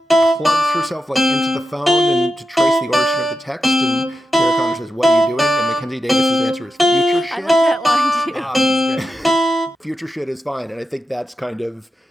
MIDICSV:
0, 0, Header, 1, 2, 480
1, 0, Start_track
1, 0, Key_signature, -1, "minor"
1, 0, Tempo, 703400
1, 70, Time_signature, 7, 3, 24, 8
1, 6654, End_track
2, 0, Start_track
2, 0, Title_t, "Harpsichord"
2, 0, Program_c, 0, 6
2, 72, Note_on_c, 0, 64, 74
2, 197, Note_off_c, 0, 64, 0
2, 309, Note_on_c, 0, 62, 61
2, 561, Note_off_c, 0, 62, 0
2, 790, Note_on_c, 0, 60, 63
2, 1042, Note_off_c, 0, 60, 0
2, 1273, Note_on_c, 0, 65, 68
2, 1524, Note_off_c, 0, 65, 0
2, 1755, Note_on_c, 0, 64, 74
2, 1881, Note_off_c, 0, 64, 0
2, 1999, Note_on_c, 0, 62, 65
2, 2249, Note_off_c, 0, 62, 0
2, 2481, Note_on_c, 0, 60, 67
2, 2731, Note_off_c, 0, 60, 0
2, 2957, Note_on_c, 0, 64, 67
2, 3208, Note_off_c, 0, 64, 0
2, 3434, Note_on_c, 0, 64, 78
2, 3560, Note_off_c, 0, 64, 0
2, 3679, Note_on_c, 0, 62, 66
2, 3929, Note_off_c, 0, 62, 0
2, 4160, Note_on_c, 0, 60, 74
2, 4409, Note_off_c, 0, 60, 0
2, 4641, Note_on_c, 0, 65, 76
2, 4890, Note_off_c, 0, 65, 0
2, 5115, Note_on_c, 0, 64, 79
2, 5241, Note_off_c, 0, 64, 0
2, 5358, Note_on_c, 0, 62, 67
2, 5608, Note_off_c, 0, 62, 0
2, 5835, Note_on_c, 0, 60, 72
2, 6085, Note_off_c, 0, 60, 0
2, 6313, Note_on_c, 0, 64, 66
2, 6563, Note_off_c, 0, 64, 0
2, 6654, End_track
0, 0, End_of_file